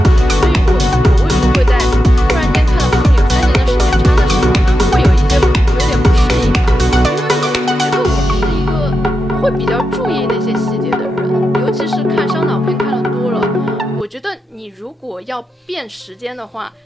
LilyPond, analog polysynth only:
\new Staff \with { instrumentName = "Analog polysynth" } { \time 4/4 \key fis \minor \tempo 4 = 120 <d b fis'>2~ <d b fis'>8 <d b fis'>4. | <d b fis'>2~ <d b fis'>8 <d b fis'>4. | <d b fis'>2~ <d b fis'>8 <d b fis'>4. | <d b fis'>2~ <d b fis'>8 <d b fis'>4. |
<cis a fis'>2~ <cis a fis'>8 <cis a fis'>4. | <cis a fis'>2~ <cis a fis'>8 <cis a fis'>4. | <cis a fis'>2~ <cis a fis'>8 <cis a fis'>4. | }